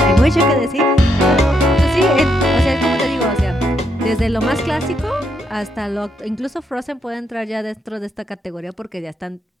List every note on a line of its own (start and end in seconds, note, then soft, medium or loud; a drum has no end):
0.00 0.11 G#1 medium
0.00 0.58 F4 loud
0.00 0.10 G#4 medium
0.00 0.10 C#5 loud
0.00 0.10 C#5 medium
0.17 0.51 G#1 medium
0.17 kick loud
0.17 closed hi-hat medium
0.39 0.50 C#4 medium
0.39 0.50 F4 medium
0.39 0.50 G#4 medium
0.39 0.50 C#5 medium
0.39 0.51 C#5 loud
0.39 closed hi-hat medium
0.57 muted clean electric guitar stroke medium
0.78 0.90 C#4 medium
0.78 0.90 F4 medium
0.78 0.90 G#4 medium
0.78 0.91 C#5 medium
0.78 0.90 C#5 loud
0.98 1.32 F#1 medium
0.98 kick loud
0.98 crash medium
1.19 1.41 B3 medium
1.19 1.30 C#4 medium
1.19 1.31 C#4 medium
1.19 1.31 F#4 medium
1.19 1.31 A4 loud
1.19 1.31 A4 medium
1.19 1.31 C#5 loud
1.19 closed hi-hat medium
1.38 1.72 C#2 loud
1.38 1.54 C#4 medium
1.38 cross-stick loud
1.38 closed hi-hat medium
1.53 1.64 F#4 medium
1.60 1.71 C#4 medium
1.60 2.04 E4 loud
1.60 1.71 F#4 medium
1.60 1.72 F#4 loud
1.60 1.71 A4 medium
1.60 1.72 A4 loud
1.60 1.71 C#5 loud
1.60 closed hi-hat loud
1.78 2.12 A1 loud
1.78 kick loud
1.78 closed hi-hat medium
2.00 2.11 C#4 medium
2.00 2.11 C#4 loud
2.00 2.12 F#4 medium
2.00 2.11 F#4 medium
2.00 2.42 F#4 loud
2.00 2.11 A4 medium
2.00 2.12 A4 loud
2.00 2.12 C#5 loud
2.00 closed hi-hat loud
2.18 2.53 F#1 medium
2.18 cross-stick loud
2.18 closed hi-hat medium
2.40 2.51 C#4 medium
2.40 2.80 E4 loud
2.40 2.51 F#4 medium
2.40 2.52 F#4 medium
2.40 2.51 A4 medium
2.40 2.52 A4 medium
2.40 2.52 C#5 loud
2.40 closed hi-hat medium
2.59 2.99 E2 loud
2.59 kick loud
2.59 closed hi-hat medium
2.81 2.91 B3 medium
2.81 2.92 B3 medium
2.81 2.91 E4 medium
2.81 2.92 E4 medium
2.81 3.25 E4 loud
2.81 2.92 G#4 medium
2.81 2.92 B4 loud
2.81 closed hi-hat medium
2.99 3.33 C#2 loud
2.99 cross-stick loud
2.99 closed hi-hat medium
3.20 3.31 B3 loud
3.20 3.31 B3 medium
3.20 3.80 B3 medium
3.20 3.31 E4 medium
3.20 3.32 E4 medium
3.20 3.31 G#4 medium
3.20 3.32 G#4 loud
3.20 3.32 B4 loud
3.20 closed hi-hat loud
3.39 3.73 B1 loud
3.39 kick loud
3.39 closed hi-hat medium
3.61 3.71 B3 loud
3.61 3.72 B3 medium
3.61 3.71 E4 medium
3.61 3.72 E4 loud
3.61 3.72 G#4 medium
3.61 3.72 G#4 loud
3.61 3.72 B4 loud
3.61 closed hi-hat loud
3.78 4.13 F#1 medium
3.78 muted clean electric guitar stroke soft
3.78 cross-stick loud
3.78 closed hi-hat medium
3.99 4.11 B3 medium
3.99 4.11 E4 medium
3.99 4.12 G#4 medium
3.99 4.12 B4 loud
3.99 open hi-hat medium
4.19 4.53 G#1 loud
4.19 kick medium
4.19 closed hi-hat medium
4.40 4.84 A#3 loud
4.40 4.51 C4 medium
4.40 4.51 D#4 medium
4.40 4.52 D#4 medium
4.40 4.51 G#4 medium
4.40 4.52 G#4 medium
4.40 4.52 C5 loud
4.40 closed hi-hat medium
4.59 4.93 F1 medium
4.59 cross-stick loud
4.59 closed hi-hat medium
4.81 4.91 C4 medium
4.81 4.92 C4 medium
4.81 5.01 C4 medium
4.81 4.92 D#4 medium
4.81 4.92 G#4 medium
4.81 4.93 G#4 medium
4.81 4.92 C5 loud
4.81 closed hi-hat loud
4.99 5.33 G1 loud
4.99 5.24 D#4 loud
4.99 kick loud
4.99 closed hi-hat medium
5.21 5.31 C4 medium
5.21 5.32 C4 medium
5.21 5.32 D#4 medium
5.21 5.33 D#4 medium
5.21 5.42 F4 loud
5.21 5.32 G#4 medium
5.21 5.33 G#4 medium
5.21 5.32 C5 loud
5.21 closed hi-hat loud
5.39 5.73 A#1 medium
5.39 5.80 D#4 loud
5.39 cross-stick loud
5.39 closed hi-hat medium
5.60 5.71 C4 medium
5.60 5.72 C4 medium
5.60 5.71 D#4 medium
5.60 5.72 D#4 medium
5.60 5.72 G#4 medium
5.60 5.73 G#4 medium
5.60 5.72 C5 loud
5.60 closed hi-hat medium
5.79 6.13 C#2 loud
5.79 6.96 F4 loud
5.79 kick loud
5.79 closed hi-hat medium
6.01 6.12 C#4 medium
6.01 6.12 F4 loud
6.01 6.12 F4 medium
6.01 6.12 G#4 medium
6.01 6.12 C#5 medium
6.01 closed hi-hat medium
6.18 6.53 G#1 medium
6.18 cross-stick loud
6.18 closed hi-hat medium
6.40 6.51 C#4 medium
6.40 6.52 F4 medium
6.40 6.52 G#4 medium
6.40 6.52 C#5 loud
6.40 closed hi-hat loud
6.59 6.93 C#2 loud
6.59 kick loud
6.59 closed hi-hat medium
6.80 6.91 C#4 medium
6.80 6.92 C#4 medium
6.80 6.91 F4 medium
6.80 6.92 F4 medium
6.80 6.92 G#4 medium
6.80 6.92 G#4 loud
6.80 6.92 C#5 loud
6.80 closed hi-hat loud
6.98 7.33 B1 medium
6.98 muted clean electric guitar stroke soft
6.98 snare medium
7.12 snare medium
7.20 7.31 C#4 medium
7.20 7.32 C#4 medium
7.20 7.31 F4 medium
7.20 7.32 F4 medium
7.20 7.31 G#4 medium
7.20 7.32 G#4 medium
7.20 7.32 C#5 loud
7.25 snare loud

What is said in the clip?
Hay mucho que decir, pero pues sí, en- o sea, es como te digo, o sea, desde lo más clásico hasta lo incluso Frozen puede entrar ya dentro de esta categoría porque ya están,